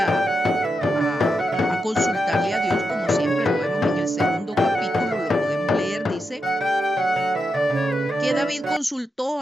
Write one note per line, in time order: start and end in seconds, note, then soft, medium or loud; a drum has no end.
0.00 1.93 D3 medium
0.00 1.94 A3 medium
0.00 0.29 G5 medium
0.07 0.26 G3 medium
0.07 0.28 G5 medium
0.07 frame drum medium
0.26 0.65 F#3 medium
0.26 0.66 F#5 loud
0.26 0.64 F#5 medium
0.26 frame drum soft
0.45 frame drum medium
0.63 0.81 E3 medium
0.63 0.83 E5 medium
0.63 0.85 E5 medium
0.63 frame drum soft
0.81 1.00 D3 medium
0.81 1.00 D5 medium
0.81 1.02 D5 medium
0.81 frame drum medium
1.00 1.19 D3 medium
1.00 1.36 D5 medium
1.00 1.08 D5 medium
1.19 1.39 E3 medium
1.19 1.42 E5 medium
1.19 frame drum medium
1.38 1.51 F#3 medium
1.38 1.51 F#5 medium
1.38 1.50 F#5 medium
1.48 1.79 F#3 medium
1.48 1.56 E5 medium
1.53 1.79 F#5 medium
1.53 1.82 F#5 loud
1.59 frame drum medium
1.77 frame drum soft
1.93 6.41 D3 medium
1.93 2.14 F#3 medium
1.93 6.41 A3 medium
1.93 2.14 F#5 medium
1.93 2.13 F#5 medium
1.93 frame drum medium
2.13 2.51 G3 medium
2.13 2.31 G5 medium
2.13 frame drum soft
2.32 2.40 G5 medium
2.32 2.50 G5 medium
2.32 frame drum medium
2.52 2.69 F#3 medium
2.52 2.69 F#5 medium
2.52 2.91 F#5 medium
2.52 frame drum soft
2.69 2.88 F#3 medium
2.69 3.08 F#5 medium
2.69 frame drum medium
2.90 3.08 E3 medium
2.90 3.09 E5 medium
2.90 frame drum soft
3.06 3.27 D3 medium
3.06 3.21 D5 medium
3.06 3.26 D5 medium
3.06 frame drum medium
3.22 3.46 C#5 medium
3.22 3.27 D5 soft
3.27 3.46 C#3 medium
3.27 3.46 C#5 medium
3.27 frame drum soft
3.45 3.64 B2 medium
3.45 3.64 B4 medium
3.45 3.65 B4 medium
3.45 frame drum medium
3.63 4.04 D3 medium
3.63 4.05 D5 medium
3.63 frame drum soft
3.82 frame drum medium
4.02 frame drum soft
4.19 4.37 F#3 medium
4.19 4.36 F#5 medium
4.19 4.27 F#5 medium
4.19 frame drum medium
4.52 4.57 A3 medium
4.57 4.76 G3 medium
4.57 4.76 G5 medium
4.57 frame drum medium
4.68 4.76 G5 medium
4.75 4.95 F#3 medium
4.75 5.15 F#5 medium
4.75 4.92 F#5 medium
4.75 frame drum soft
4.93 5.14 F#3 medium
4.93 5.12 F#5 medium
4.93 frame drum medium
5.11 5.29 E3 medium
5.11 5.32 E5 medium
5.11 5.34 E5 medium
5.11 frame drum soft
5.29 6.00 D3 medium
5.29 6.05 D5 medium
5.29 6.06 D5 medium
5.29 frame drum medium
5.69 frame drum medium
6.05 frame drum medium
6.41 8.77 D3 medium
6.41 6.60 F#3 medium
6.41 8.77 A3 medium
6.41 6.60 F#5 medium
6.46 6.61 F#5 medium
6.60 6.96 G3 medium
6.60 6.99 G5 medium
6.60 6.79 G5 loud
6.82 7.02 G5 medium
6.97 7.15 F#3 medium
6.97 7.16 F#5 medium
6.97 7.36 F#5 loud
7.16 7.35 F#3 medium
7.16 7.34 F#5 medium
7.35 7.54 E3 medium
7.35 7.52 E5 medium
7.35 7.59 E5 medium
7.54 7.69 D3 medium
7.54 7.92 D5 medium
7.54 7.74 D5 loud
7.70 8.09 C#3 medium
7.75 7.94 C#5 medium
7.91 8.12 B4 medium
7.91 8.13 B4 medium
8.09 8.30 D3 medium
8.09 8.32 D5 medium
8.09 8.52 D5 medium
8.30 8.48 E3 medium
8.30 8.50 E5 medium
8.64 8.77 F#3 medium
8.64 8.77 F#5 loud